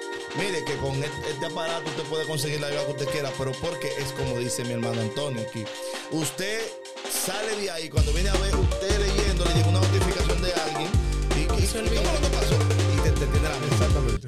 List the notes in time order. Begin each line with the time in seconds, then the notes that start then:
Already playing: D4 F4 G4 A#4 A#5
0.01 closed hi-hat
0.11 snare
0.20 closed hi-hat
0.29 snare
0.38 snare, closed hi-hat
0.48 closed hi-hat
0.56 closed hi-hat
0.66 snare, closed hi-hat
0.76 closed hi-hat
0.85 closed hi-hat
0.94 closed hi-hat
1.03 snare
1.12 closed hi-hat
1.22 snare
1.30 closed hi-hat
1.49 closed hi-hat
1.67 snare, closed hi-hat
1.86 snare, closed hi-hat
1.96 snare
2.05 C5, closed hi-hat
2.14 closed hi-hat
2.24 closed hi-hat
2.43 closed hi-hat
2.52 closed hi-hat
2.60 closed hi-hat
2.70 snare
2.79 D5, closed hi-hat
2.88 closed hi-hat
2.98 closed hi-hat
3.07 C5, snare
3.16 C5, closed hi-hat
3.26 snare
3.34 closed hi-hat
3.53 closed hi-hat
3.63 snare
3.72 closed hi-hat
3.90 closed hi-hat
3.99 snare
4.08 closed hi-hat
4.18 A#4, snare
4.26 closed hi-hat
4.45 closed hi-hat
4.64 closed hi-hat
4.83 G4, closed hi-hat
4.92 snare
5.00 closed hi-hat
5.11 closed hi-hat
5.19 closed hi-hat
5.38 closed hi-hat
5.47 closed hi-hat
5.56 closed hi-hat
5.65 snare
5.75 closed hi-hat
5.84 closed hi-hat
5.93 snare, closed hi-hat
6.03 closed hi-hat
6.12 closed hi-hat
6.22 snare, closed hi-hat
6.31 closed hi-hat
6.40 closed hi-hat
6.49 closed hi-hat
6.58 snare
6.67 closed hi-hat
6.85 closed hi-hat
6.96 snare
7.05 snare, closed hi-hat
7.15 snare, closed hi-hat
7.23 snare, closed hi-hat
7.33 snare, closed hi-hat
7.41 snare, closed hi-hat
7.51 snare, closed hi-hat
7.97 G1 D4 F4 G4 A#4 D6, kick, closed hi-hat, crash, ride
8.07 closed hi-hat
8.16 closed hi-hat, ride
8.26 ride
8.34 snare, closed hi-hat, ride
8.45 closed hi-hat
8.53 G1 A#3 D4 F4 A4, closed hi-hat, ride
8.63 kick, snare
8.71 D5, closed hi-hat, ride
8.81 closed hi-hat, ride
8.89 G1, snare, closed hi-hat, ride
9.00 snare
9.08 snare, closed hi-hat, ride
9.18 snare, ride
9.27 G1, snare, closed hi-hat
9.37 ride
9.45 F5, snare, closed hi-hat, ride
9.55 G2, snare
9.64 closed hi-hat, ride
9.82 snare, closed hi-hat, ride
9.92 snare
10.01 G1 A#3 D4 F4 A4, snare, closed hi-hat, ride
10.11 snare, ride
10.20 G1, snare, closed hi-hat, ride
10.29 snare, ride
10.37 D1, closed hi-hat, ride
10.48 snare
10.56 G5, snare, closed hi-hat, ride
10.66 G5, snare
10.75 A#3 D4 F4 A4, closed hi-hat, ride
10.85 snare
10.93 G1 C5, kick, closed hi-hat, ride
11.04 closed hi-hat
11.12 closed hi-hat, ride
11.22 ride
11.31 snare, closed hi-hat, ride
11.40 closed hi-hat
11.49 G1 A#3 D4 F4 A4, closed hi-hat, ride
11.59 kick, snare
11.68 closed hi-hat, ride
11.78 closed hi-hat, ride
11.86 G1, snare, closed hi-hat, ride
11.95 snare
12.04 snare, closed hi-hat, ride
12.14 snare
12.23 G1, snare, closed hi-hat, ride
12.33 snare, ride
12.42 snare, closed hi-hat, ride
12.51 G2, snare, ride
12.60 snare, closed hi-hat, ride
12.70 snare, ride
12.78 snare, closed hi-hat, ride
12.88 snare
12.97 G1 A#3 D4 F4 A4, snare, closed hi-hat, ride
13.07 kick, snare
13.16 G1, closed hi-hat, ride
13.34 D1, kick, snare, closed hi-hat, ride
13.44 snare, closed hi-hat
13.52 snare, closed hi-hat, ride
13.62 snare, closed hi-hat, ride
13.71 G2, snare, closed hi-hat, ride
13.81 C2, snare, closed hi-hat, ride
13.90 G1 A#4, kick, closed hi-hat, ride
14.00 closed hi-hat
14.09 closed hi-hat, ride